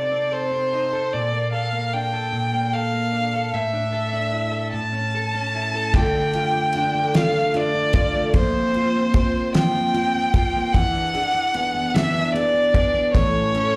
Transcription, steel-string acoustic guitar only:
5.93 6.93 A3 medium
5.93 6.34 F4 medium
6.14 6.53 D4 medium
6.35 6.74 F4 medium
6.54 7.32 D4 medium
6.75 7.14 F4 medium
6.94 7.13 A3 medium
7.14 8.14 A3 medium
7.14 7.54 F4 medium
7.34 7.73 D4 medium
7.54 7.94 F4 medium
7.74 8.42 D4 medium
7.95 8.35 F4 medium
8.15 8.42 A3 medium
8.35 9.54 F3 medium
8.35 8.74 F4 medium
8.55 8.94 C4 medium
8.76 9.14 F4 medium
8.95 9.74 C4 soft
9.15 9.54 F4 medium
9.35 10.55 A#3 medium
9.55 10.75 F3 medium
9.55 9.93 F4 medium
9.75 10.13 C4 medium
9.94 10.34 F4 medium
10.15 10.82 C4 medium
10.35 10.75 F4 medium
10.56 10.83 A#3 medium
10.75 11.94 E3 medium
10.75 11.13 G#4 medium
10.95 11.33 D4 medium
11.14 11.53 G#4 medium
11.34 12.13 D4 medium
11.55 11.93 G#4 medium
11.74 12.93 B3 medium
11.94 13.14 E3 medium
11.94 12.33 G#4 medium
12.14 12.53 D4 medium
12.34 12.72 G#4 medium
12.54 13.22 D4 medium
12.74 13.14 G#4 medium
12.94 13.22 B3 medium
13.14 13.77 E3 medium
13.14 13.54 A4 medium
13.35 13.74 C#4 medium
13.54 13.77 A4 medium

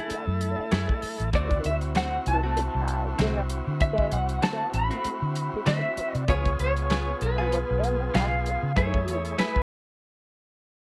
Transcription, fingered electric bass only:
0.10 muted fingered electric bass stroke soft
0.27 0.53 F#2 medium
0.58 muted fingered electric bass stroke soft
0.72 0.86 F#2 medium
1.03 muted fingered electric bass stroke soft
1.20 1.31 A1 medium
1.33 1.60 D2 medium
1.65 2.17 D2 medium
2.26 2.67 C2 medium
2.75 3.12 C2 medium
3.19 3.60 C2 medium
3.67 4.13 D3 medium
4.12 4.38 C2 medium
4.74 4.88 A1 loud
5.04 muted fingered electric bass stroke soft
5.22 5.48 D3 medium
5.53 muted fingered electric bass stroke soft
5.66 5.81 D3 medium
5.97 muted fingered electric bass stroke soft
6.14 6.26 C3 medium
6.28 6.55 C#2 loud
6.59 7.12 C#2 medium
7.21 7.62 B1 medium
7.70 8.08 B1 medium
8.14 8.55 B1 medium
8.63 8.74 C#3 medium
8.76 9.08 F#2 loud
9.08 9.34 E2 medium

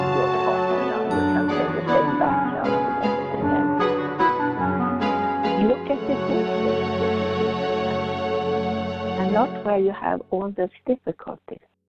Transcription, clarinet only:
1.10 1.46 D4 medium
1.50 1.70 G#4 medium
1.68 1.88 F#4 medium
1.87 2.09 E4 medium
2.07 2.27 D4 medium
2.25 2.46 C#4 medium
2.44 2.63 B3 medium
2.63 3.20 C#4 medium
3.39 3.76 D4 medium
3.80 3.88 G#4 medium
3.98 4.07 F#4 medium
4.19 4.28 E4 medium
4.39 4.48 D4 medium
4.60 4.69 C#4 medium
4.79 4.89 B3 medium
5.00 5.65 C#4 medium
5.89 9.37 F#4 soft

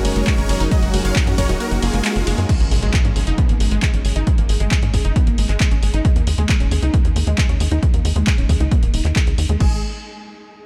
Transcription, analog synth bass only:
0.05 0.13 F#1 loud
0.16 0.24 F#1 medium
0.38 0.46 F#1 medium
0.49 0.57 F#1 loud
0.60 0.68 F#1 loud
0.83 0.91 F#1 medium
0.94 1.02 F#1 loud
1.05 1.13 F#1 medium
1.27 1.35 F#2 medium
1.38 1.46 F#1 loud
1.49 1.57 D#1 loud
1.71 1.79 F#1 medium
1.83 1.91 F#1 loud
1.94 2.02 F#1 medium
2.16 2.24 F#1 medium
2.27 2.35 F#1 loud
2.38 2.46 F#2 medium
2.60 2.68 G#1 medium
2.71 2.79 G#1 loud
2.83 2.91 G#1 medium
3.05 3.13 G#2 medium
3.16 3.24 G#1 loud
3.27 3.35 F#1 medium
3.49 3.57 G#1 medium
3.60 3.68 G#1 loud
3.71 3.79 G#1 medium
3.94 4.02 G#1 medium
4.05 4.13 G#1 loud
4.16 4.24 G#1 medium
4.38 4.46 G#1 medium
4.49 4.57 G#1 loud
4.60 4.68 G#1 medium
4.83 4.91 G#2 medium
4.94 5.02 G#1 loud
5.05 5.13 F#1 medium
5.27 5.35 G#1 medium
5.38 5.46 G#1 loud
5.49 5.57 G#1 medium
5.71 5.79 G#1 medium
5.83 5.91 G#1 loud
5.94 6.02 G#1 medium
6.16 6.24 D#2 medium
6.27 6.35 D#2 loud
6.38 6.46 D#2 medium
6.60 6.68 D#1 medium
6.71 6.79 D#2 loud
6.83 6.91 C#2 medium
7.05 7.13 D#2 medium
7.16 7.24 D#2 loud
7.27 7.35 D#2 medium
7.49 7.57 D#2 medium
7.60 7.68 D#2 loud
7.71 7.79 D#2 medium
7.94 8.02 D#2 medium
8.05 8.13 D#2 loud
8.16 8.24 D#2 medium
8.38 8.46 D#1 medium
8.49 8.57 D#2 loud
8.60 8.68 C#2 medium
8.82 8.90 D#1 medium
8.94 9.02 D#1 medium
9.05 9.13 D#2 medium
9.27 9.35 C#2 medium
9.38 9.46 D#2 loud
9.49 9.57 D#2 medium
9.60 9.81 G#1 loud

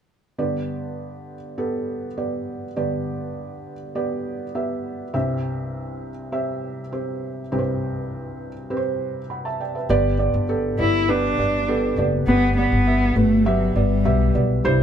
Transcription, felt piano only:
0.38 2.72 G2 soft
0.38 2.72 D3 medium
0.38 1.34 B3 medium
0.38 1.34 G4 medium
0.38 1.34 D5 medium
1.58 2.05 B3 medium
1.58 2.05 G4 medium
1.58 2.05 A4 medium
2.17 2.65 B3 medium
2.17 2.65 G4 soft
2.17 2.65 D5 medium
2.76 5.10 G2 medium
2.76 5.10 D3 medium
2.76 3.72 B3 medium
2.76 3.72 G4 medium
2.76 3.72 D5 medium
3.95 4.43 B3 medium
3.95 4.43 G4 medium
3.95 4.43 D5 medium
4.55 5.02 B3 medium
4.55 5.02 G4 medium
4.55 5.03 E5 medium
5.14 7.48 C2 medium
5.14 7.48 G2 medium
5.14 6.09 C4 medium
5.14 6.09 G4 medium
5.14 6.09 E5 medium
6.32 6.80 C4 medium
6.32 6.80 G4 medium
6.32 6.80 E5 medium
6.92 7.40 C4 medium
6.92 7.40 G4 medium
6.92 7.40 C5 medium
7.52 9.86 C2 medium
7.52 9.86 G2 medium
7.52 8.47 C4 medium
7.52 8.47 G4 medium
7.52 7.58 B4 medium
7.59 8.50 C5 medium
8.70 9.18 C4 medium
8.70 9.18 G4 medium
8.70 8.77 B4 medium
8.77 9.21 C5 medium
9.30 9.45 F#5 soft
9.30 9.44 B5 soft
9.45 9.59 E5 soft
9.45 9.59 A5 medium
9.60 9.74 D5 soft
9.60 9.74 G5 medium
9.75 10.03 B4 soft
9.75 10.03 E5 soft
9.90 10.75 G2 medium
9.90 10.75 D3 medium
9.90 10.13 B3 medium
9.90 10.13 G4 medium
9.90 10.14 D5 loud
10.19 10.43 B3 medium
10.19 10.43 G4 medium
10.19 10.43 D5 medium
10.49 10.73 B3 medium
10.49 10.73 G4 medium
10.49 10.73 A4 medium
10.78 11.02 B3 medium
10.78 11.03 G4 medium
10.78 11.03 D5 medium
11.08 11.32 B3 medium
11.08 11.32 G4 medium
11.08 11.32 B4 medium
11.39 11.62 B3 medium
11.39 11.62 G4 medium
11.39 11.62 D5 medium
11.68 11.92 B3 medium
11.68 11.92 G4 medium
11.68 11.92 A4 medium
11.98 12.22 B3 medium
11.98 12.22 G4 medium
11.98 12.22 D5 medium
12.28 13.13 G2 medium
12.28 13.13 D3 medium
12.28 12.51 B3 medium
12.28 12.51 G4 medium
12.28 12.51 B4 medium
12.58 12.81 B3 medium
12.58 12.81 G4 medium
12.58 12.81 D5 medium
12.87 13.11 B3 medium
12.87 13.11 G4 medium
12.87 13.11 E5 medium
13.16 13.40 B3 medium
13.16 13.40 G4 soft
13.16 13.40 B4 medium
13.46 13.70 B3 medium
13.46 13.70 G4 medium
13.46 13.70 E5 medium
13.76 14.00 B3 medium
13.76 13.99 G4 soft
13.76 14.00 D5 medium
14.05 14.29 B3 medium
14.05 14.29 G4 medium
14.05 14.29 E5 medium
14.35 14.59 B3 medium
14.35 14.59 G4 soft
14.35 14.59 D5 medium
14.64 14.82 G2 medium
14.64 14.82 G3 loud
14.64 14.82 E4 medium
14.64 14.82 C5 loud

